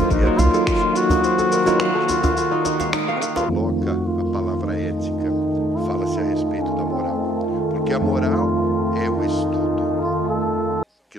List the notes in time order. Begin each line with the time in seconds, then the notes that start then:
Already playing: D#3 F#3 A#3 D#4 F4 A4 C5
0.10 A#1 D#4 A#4, kick, djembe tone, shaker
0.23 F#3 A#3 D#4 F4
0.38 C2 F4 F5, djembe slap, djembe bass, shaker
0.54 A4, shaker
0.67 F4, finger snap, kick, shaker
0.82 F4
0.95 F4 F#4, shaker
1.09 D#4, djembe tone, djembe bass, shaker
1.24 C5, shaker
1.38 A4, djembe tone, shaker
1.52 A#4, shaker
1.65 F#3 A#3 D#4 F4, djembe slap, djembe tone, shaker
1.80 F5, finger snap, shaker
1.95 A4
2.09 F4, djembe tone, shaker
2.23 F4, djembe bass, shaker
2.37 F4, shaker
2.51 D#4
2.65 D#4, djembe slap, shaker
2.80 F5, djembe slap, shaker
2.93 D#4, finger snap, shaker
3.08 F5
3.22 F5, shaker
3.36 F4, djembe slap, shaker
3.48 F2 D#3 A3 C4 D#4 F4 A5
3.79 F#4, shaker
3.94 shaker
4.06 F4, shaker
4.35 shaker
4.50 shaker
4.63 D#4, shaker
4.92 shaker
5.07 shaker
5.19 D#4, shaker
5.49 shaker
5.64 shaker
5.76 F4, shaker
5.92 shaker
6.05 shaker
6.20 D#4, shaker
6.33 shaker
6.61 C#4, shaker
6.77 shaker
6.90 C4, shaker
7.19 shaker
7.33 shaker
7.47 shaker
7.75 shaker
7.89 shaker
8.00 F2 A3 C4 D#4, shaker
8.18 shaker
8.31 F4, shaker
8.46 shaker
8.60 shaker
8.88 shaker
9.03 shaker
9.16 D#4, shaker
9.45 shaker
9.60 shaker
9.73 shaker
10.01 F4, shaker
10.16 shaker
10.29 A4, shaker
10.44 shaker
10.58 shaker
10.72 shaker